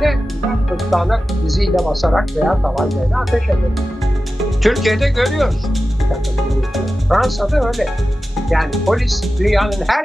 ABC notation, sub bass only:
X:1
M:4/4
L:1/16
Q:"Swing 16ths" 1/4=121
K:F#m
V:1 name="Sub bass" clef=bass
E,,,4 z2 F,, z B,,,4 z2 E,,,2- | E,,,3 z3 F,,4 C,,4 z2 | F,,,4- F,,, z F,,4 z G,,,4- G,,,- | G,,,3 z3 F,,3 z E,,,6- |
E,,,4 z2 F,, z B,,,4 z2 E,,,2 |]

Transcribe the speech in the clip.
de bilmem gırtlağına diziyle basarak veya tabancayla ateş ederek. Türkiye'de görüyoruz bir takım görüntüleri. Fransa'da öyle. Yani polis dünyanın her